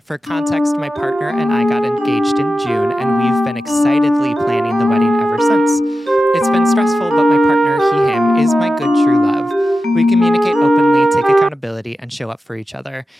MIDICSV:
0, 0, Header, 1, 3, 480
1, 0, Start_track
1, 0, Tempo, 684151
1, 189, Time_signature, 5, 3, 24, 8
1, 8059, End_track
2, 0, Start_track
2, 0, Title_t, "Flugelhorn"
2, 0, Program_c, 0, 56
2, 214, Note_on_c, 0, 62, 52
2, 688, Note_on_c, 0, 65, 50
2, 699, Note_off_c, 0, 62, 0
2, 920, Note_on_c, 0, 67, 60
2, 930, Note_off_c, 0, 65, 0
2, 1042, Note_on_c, 0, 68, 64
2, 1052, Note_off_c, 0, 67, 0
2, 1395, Note_off_c, 0, 68, 0
2, 1401, Note_on_c, 0, 67, 66
2, 1874, Note_on_c, 0, 65, 58
2, 1884, Note_off_c, 0, 67, 0
2, 2109, Note_on_c, 0, 67, 66
2, 2120, Note_off_c, 0, 65, 0
2, 2462, Note_off_c, 0, 67, 0
2, 2573, Note_on_c, 0, 62, 65
2, 3065, Note_on_c, 0, 65, 64
2, 3076, Note_off_c, 0, 62, 0
2, 3311, Note_on_c, 0, 67, 68
2, 3322, Note_off_c, 0, 65, 0
2, 3421, Note_on_c, 0, 68, 75
2, 3432, Note_off_c, 0, 67, 0
2, 3772, Note_off_c, 0, 68, 0
2, 3776, Note_on_c, 0, 70, 80
2, 4047, Note_off_c, 0, 70, 0
2, 4260, Note_on_c, 0, 72, 70
2, 4505, Note_on_c, 0, 67, 76
2, 4515, Note_off_c, 0, 72, 0
2, 4741, Note_off_c, 0, 67, 0
2, 4745, Note_on_c, 0, 68, 73
2, 4985, Note_on_c, 0, 70, 92
2, 4995, Note_off_c, 0, 68, 0
2, 5460, Note_on_c, 0, 67, 72
2, 5471, Note_off_c, 0, 70, 0
2, 5709, Note_on_c, 0, 65, 75
2, 5719, Note_off_c, 0, 67, 0
2, 5911, Note_off_c, 0, 65, 0
2, 5911, Note_on_c, 0, 65, 47
2, 5951, Note_on_c, 0, 63, 68
2, 5962, Note_off_c, 0, 65, 0
2, 6175, Note_off_c, 0, 63, 0
2, 6179, Note_on_c, 0, 65, 64
2, 6879, Note_off_c, 0, 65, 0
2, 7164, Note_on_c, 0, 68, 76
2, 7406, Note_on_c, 0, 70, 89
2, 7417, Note_off_c, 0, 68, 0
2, 7873, Note_off_c, 0, 70, 0
2, 7877, Note_on_c, 0, 67, 77
2, 8059, Note_off_c, 0, 67, 0
2, 8059, End_track
3, 0, Start_track
3, 0, Title_t, "Vibraphone"
3, 0, Program_c, 1, 11
3, 185, Note_on_c, 1, 62, 55
3, 435, Note_off_c, 1, 62, 0
3, 670, Note_on_c, 1, 67, 42
3, 794, Note_off_c, 1, 67, 0
3, 907, Note_on_c, 1, 58, 49
3, 1155, Note_off_c, 1, 58, 0
3, 1387, Note_on_c, 1, 62, 54
3, 1635, Note_off_c, 1, 62, 0
3, 1865, Note_on_c, 1, 67, 49
3, 1989, Note_off_c, 1, 67, 0
3, 2105, Note_on_c, 1, 58, 50
3, 2350, Note_off_c, 1, 58, 0
3, 2580, Note_on_c, 1, 62, 65
3, 2826, Note_off_c, 1, 62, 0
3, 3061, Note_on_c, 1, 67, 51
3, 3184, Note_off_c, 1, 67, 0
3, 3300, Note_on_c, 1, 58, 55
3, 3547, Note_off_c, 1, 58, 0
3, 3773, Note_on_c, 1, 62, 68
3, 4024, Note_off_c, 1, 62, 0
3, 4257, Note_on_c, 1, 67, 57
3, 4383, Note_off_c, 1, 67, 0
3, 4496, Note_on_c, 1, 58, 56
3, 4750, Note_off_c, 1, 58, 0
3, 4988, Note_on_c, 1, 62, 64
3, 5239, Note_off_c, 1, 62, 0
3, 5470, Note_on_c, 1, 67, 58
3, 5596, Note_off_c, 1, 67, 0
3, 5707, Note_on_c, 1, 58, 58
3, 5958, Note_off_c, 1, 58, 0
3, 6189, Note_on_c, 1, 62, 73
3, 6439, Note_off_c, 1, 62, 0
3, 6669, Note_on_c, 1, 67, 56
3, 6795, Note_off_c, 1, 67, 0
3, 6906, Note_on_c, 1, 58, 63
3, 7155, Note_off_c, 1, 58, 0
3, 7387, Note_on_c, 1, 62, 64
3, 7635, Note_off_c, 1, 62, 0
3, 7869, Note_on_c, 1, 67, 58
3, 7992, Note_off_c, 1, 67, 0
3, 8059, End_track
0, 0, End_of_file